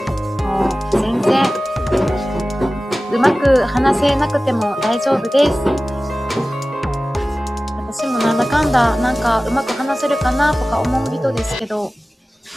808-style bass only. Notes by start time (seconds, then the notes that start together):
0.07 G#2
0.39 G#1
1.76 D#2
1.87 G#2
2.08 G#1
3.45 G#1
3.77 G#1
3.98 G#2
4.09 G#2
5.46 C#2
6.30 C#3
6.83 C#3
7.15 C#2
8.52 G#2
8.63 C#3
8.84 A1
10.21 A1
10.53 A1
10.74 A2
10.85 A2
11.06 E3
11.22 A2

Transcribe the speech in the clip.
もう、全然、うまく話せなくても大丈夫です。私もなんだかんだ、なんかうまく話せるかなとか思う人ですけど、